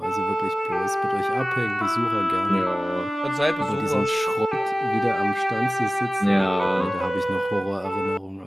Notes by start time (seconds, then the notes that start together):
0.03 A4
0.72 G4
1.39 F#4
1.82 E4
2.66 D4
3.62 A4
4.52 G4
6.40 A4
6.60 B4
6.81 C#5
7.01 B4
7.84 A4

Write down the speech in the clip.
Also wirklich bloß mit euch abhängen, Besucher gerne. Ja. Dann sei Aber Besucher. diesen Schrott wieder am Stand zu sitzen, Ja. nee, da habe ich noch Horrorerinnerungen.